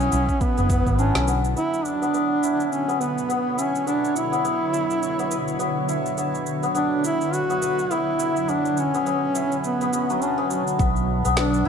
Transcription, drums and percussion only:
0.00 cabasa soft
0.12 cabasa medium
0.29 kick medium
0.29 cabasa soft
0.41 kick loud
0.41 cabasa soft
0.58 cabasa soft
0.70 kick loud
0.70 cabasa medium
0.87 kick medium
0.87 cabasa soft
0.99 cabasa soft
1.15 snare medium
1.15 cabasa soft
1.28 cabasa medium
1.44 cabasa soft
1.57 cabasa soft
1.74 cabasa soft
1.85 cabasa medium
2.03 cabasa soft
2.14 cabasa soft
2.43 cabasa medium
2.60 cabasa soft
2.72 cabasa soft
2.89 cabasa soft
3.01 cabasa medium
3.18 cabasa soft
3.30 cabasa soft
3.58 cabasa medium
3.75 cabasa soft
3.87 cabasa soft
4.05 cabasa soft
4.16 cabasa medium
4.33 cabasa soft
4.45 cabasa soft
4.74 cabasa medium
4.90 cabasa soft
5.03 cabasa soft
5.19 cabasa soft
5.31 cabasa medium
5.48 cabasa soft
5.60 cabasa soft
5.89 cabasa medium
6.06 cabasa soft
6.18 cabasa soft
6.35 cabasa soft
6.46 cabasa medium
6.63 cabasa soft
6.75 cabasa soft
7.04 cabasa medium
7.21 cabasa soft
7.33 cabasa soft
7.50 cabasa soft
7.62 cabasa medium
7.79 cabasa soft
7.91 cabasa soft
8.19 cabasa medium
8.36 cabasa soft
8.49 cabasa soft
8.65 cabasa soft
8.77 cabasa medium
8.94 cabasa soft
9.06 cabasa soft
9.35 cabasa medium
9.52 cabasa soft
9.64 cabasa soft
9.81 cabasa soft
9.93 cabasa medium
10.10 cabasa soft
10.22 cabasa soft
10.51 cabasa medium
10.67 cabasa soft
10.79 kick loud
10.79 cabasa medium
10.96 cabasa soft
11.25 cabasa medium
11.37 snare loud
11.37 cabasa medium
11.54 cabasa soft

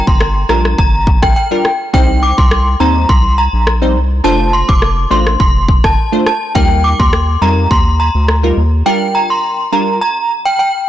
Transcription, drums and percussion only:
0.07 kick medium
0.21 cross-stick loud
0.49 cross-stick medium
0.65 cross-stick medium
0.78 kick medium
1.07 kick medium
1.23 kick medium
1.23 cross-stick medium
1.65 cross-stick medium
1.94 kick loud
2.38 kick medium
2.51 cross-stick loud
3.09 kick loud
3.67 cross-stick medium
4.69 kick medium
4.82 cross-stick medium
5.27 cross-stick medium
5.40 kick loud
5.68 kick medium
5.84 kick medium
5.84 cross-stick medium
6.26 cross-stick medium
6.55 kick loud
7.00 kick medium
7.13 cross-stick loud
7.71 kick medium
8.28 cross-stick medium

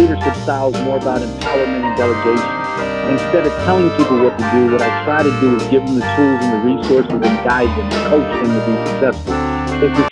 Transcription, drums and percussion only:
0.21 open hi-hat soft
0.34 kick soft
0.34 open hi-hat soft
0.74 cross-stick medium
0.74 closed hi-hat soft
1.01 open hi-hat soft
1.15 kick soft
1.15 open hi-hat soft
1.41 kick medium
1.41 ride medium
1.96 kick soft
1.96 open hi-hat soft
2.36 cross-stick medium
2.36 closed hi-hat medium
2.64 open hi-hat soft
2.77 kick soft
2.77 open hi-hat soft
3.18 closed hi-hat soft
3.44 open hi-hat soft
3.58 kick soft
3.58 open hi-hat soft
3.99 cross-stick medium
3.99 closed hi-hat medium
4.39 kick soft
4.39 open hi-hat soft
4.79 closed hi-hat soft
5.19 kick soft
5.19 open hi-hat soft
5.59 cross-stick medium
5.59 closed hi-hat soft
5.87 open hi-hat soft
6.01 kick soft
6.01 open hi-hat soft
6.41 closed hi-hat soft
6.82 snare soft
6.97 high tom medium
7.10 high tom medium
7.23 snare medium
7.50 kick medium
7.50 crash medium
7.64 kick soft
7.91 snare medium
7.91 ride medium
8.31 kick soft
8.44 kick soft
8.44 open hi-hat soft
8.86 cross-stick medium
8.86 closed hi-hat soft
9.12 open hi-hat soft
9.27 kick soft
9.27 open hi-hat soft
9.67 closed hi-hat soft
9.94 snare soft
9.94 open hi-hat soft

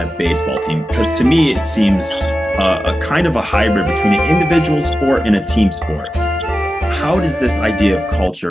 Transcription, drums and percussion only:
0.25 bombo low medium
0.57 bombo rim medium
0.90 bombo low medium
1.23 bombo low medium
1.55 bombo low medium
1.88 bombo low medium
2.21 bombo low medium
2.54 bombo low medium
2.86 bombo low medium
3.20 bombo low medium
3.53 bombo low medium
3.86 bombo low medium
4.18 bombo low medium
4.51 bombo low medium
4.84 bombo low medium
5.16 bombo low medium
5.48 bombo low medium
5.82 bombo rim medium
5.82 bombo low medium
6.15 bombo low medium
6.48 bombo low medium
6.81 bombo low medium
7.14 bombo low medium
7.46 bombo low medium
7.79 bombo low medium
8.12 bombo low medium

